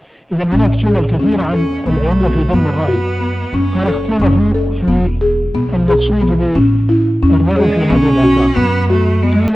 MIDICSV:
0, 0, Header, 1, 4, 480
1, 0, Start_track
1, 0, Key_signature, 3, "major"
1, 0, Tempo, 669643
1, 374, Time_signature, 9, 3, 24, 8
1, 6795, End_track
2, 0, Start_track
2, 0, Title_t, "Marimba"
2, 0, Program_c, 0, 12
2, 371, Note_on_c, 0, 61, 59
2, 503, Note_off_c, 0, 61, 0
2, 616, Note_on_c, 0, 68, 47
2, 747, Note_off_c, 0, 68, 0
2, 856, Note_on_c, 0, 61, 58
2, 987, Note_off_c, 0, 61, 0
2, 1094, Note_on_c, 0, 69, 48
2, 1226, Note_off_c, 0, 69, 0
2, 1336, Note_on_c, 0, 59, 53
2, 1467, Note_off_c, 0, 59, 0
2, 1579, Note_on_c, 0, 66, 50
2, 1709, Note_off_c, 0, 66, 0
2, 1818, Note_on_c, 0, 59, 58
2, 1949, Note_off_c, 0, 59, 0
2, 2062, Note_on_c, 0, 66, 57
2, 2191, Note_off_c, 0, 66, 0
2, 2297, Note_on_c, 0, 59, 53
2, 2428, Note_off_c, 0, 59, 0
2, 2538, Note_on_c, 0, 61, 64
2, 2669, Note_off_c, 0, 61, 0
2, 2775, Note_on_c, 0, 69, 58
2, 2907, Note_off_c, 0, 69, 0
2, 3022, Note_on_c, 0, 61, 65
2, 3151, Note_off_c, 0, 61, 0
2, 3257, Note_on_c, 0, 69, 55
2, 3388, Note_off_c, 0, 69, 0
2, 3497, Note_on_c, 0, 59, 66
2, 3628, Note_off_c, 0, 59, 0
2, 3736, Note_on_c, 0, 68, 55
2, 3867, Note_off_c, 0, 68, 0
2, 3976, Note_on_c, 0, 59, 65
2, 4107, Note_off_c, 0, 59, 0
2, 4216, Note_on_c, 0, 68, 59
2, 4347, Note_off_c, 0, 68, 0
2, 4456, Note_on_c, 0, 59, 58
2, 4587, Note_off_c, 0, 59, 0
2, 4698, Note_on_c, 0, 61, 69
2, 4829, Note_off_c, 0, 61, 0
2, 4939, Note_on_c, 0, 64, 65
2, 5069, Note_off_c, 0, 64, 0
2, 5180, Note_on_c, 0, 61, 67
2, 5310, Note_off_c, 0, 61, 0
2, 5421, Note_on_c, 0, 68, 54
2, 5550, Note_off_c, 0, 68, 0
2, 5664, Note_on_c, 0, 59, 66
2, 5793, Note_off_c, 0, 59, 0
2, 5901, Note_on_c, 0, 66, 61
2, 6031, Note_off_c, 0, 66, 0
2, 6137, Note_on_c, 0, 59, 65
2, 6268, Note_off_c, 0, 59, 0
2, 6379, Note_on_c, 0, 66, 62
2, 6509, Note_off_c, 0, 66, 0
2, 6617, Note_on_c, 0, 59, 60
2, 6748, Note_off_c, 0, 59, 0
2, 6795, End_track
3, 0, Start_track
3, 0, Title_t, "Cello"
3, 0, Program_c, 1, 42
3, 1093, Note_on_c, 1, 61, 68
3, 1317, Note_off_c, 1, 61, 0
3, 1339, Note_on_c, 1, 57, 72
3, 1821, Note_on_c, 1, 59, 65
3, 1831, Note_off_c, 1, 57, 0
3, 2545, Note_on_c, 1, 61, 68
3, 2555, Note_off_c, 1, 59, 0
3, 3081, Note_off_c, 1, 61, 0
3, 5414, Note_on_c, 1, 56, 80
3, 5654, Note_on_c, 1, 61, 95
3, 5665, Note_off_c, 1, 56, 0
3, 6134, Note_on_c, 1, 59, 80
3, 6145, Note_off_c, 1, 61, 0
3, 6373, Note_off_c, 1, 59, 0
3, 6378, Note_on_c, 1, 57, 72
3, 6614, Note_on_c, 1, 56, 74
3, 6624, Note_off_c, 1, 57, 0
3, 6795, Note_off_c, 1, 56, 0
3, 6795, End_track
4, 0, Start_track
4, 0, Title_t, "Upright bass"
4, 0, Program_c, 2, 32
4, 374, Note_on_c, 2, 33, 65
4, 853, Note_off_c, 2, 33, 0
4, 853, Note_on_c, 2, 40, 57
4, 1279, Note_off_c, 2, 40, 0
4, 1333, Note_on_c, 2, 35, 66
4, 1759, Note_off_c, 2, 35, 0
4, 1813, Note_on_c, 2, 42, 68
4, 2452, Note_off_c, 2, 42, 0
4, 2528, Note_on_c, 2, 30, 69
4, 2957, Note_off_c, 2, 30, 0
4, 3006, Note_on_c, 2, 30, 70
4, 3436, Note_off_c, 2, 30, 0
4, 3493, Note_on_c, 2, 28, 67
4, 3920, Note_off_c, 2, 28, 0
4, 3974, Note_on_c, 2, 35, 73
4, 4612, Note_off_c, 2, 35, 0
4, 4695, Note_on_c, 2, 33, 69
4, 5120, Note_off_c, 2, 33, 0
4, 5178, Note_on_c, 2, 40, 68
4, 5602, Note_off_c, 2, 40, 0
4, 5662, Note_on_c, 2, 35, 82
4, 6084, Note_off_c, 2, 35, 0
4, 6140, Note_on_c, 2, 42, 81
4, 6776, Note_off_c, 2, 42, 0
4, 6795, End_track
0, 0, End_of_file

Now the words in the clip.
إذا هناك جمل كثيرة عن الأئمة في ذم الرأي. قال اختلفوا في المقصود بالرأي في هذه الآثار. قيل